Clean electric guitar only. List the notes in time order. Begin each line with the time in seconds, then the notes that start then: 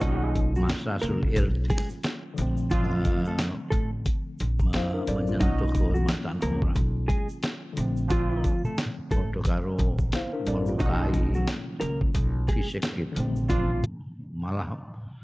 0.01 D#4 D#5
0.56 F#3 F#4
1.02 A#3 A#4
1.70 G#3 G#4
2.71 F3 F4
3.27 A3 A4
3.70 A3 A4
5.40 D#4 D#5
5.94 F#3 F#4
6.42 A#3 A#4
7.08 G#3 G#4
8.11 F3 F4
8.65 A3 A4
9.12 A3 A4
10.80 D#4 D#5
11.35 F#3 F#4
11.80 A#3 A#4
12.49 G#3 G#4
13.50 F3 F4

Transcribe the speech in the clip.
masa sul irdi uh, me menyentuh kehormatan orang bodoh karo melukai fisik gitu malah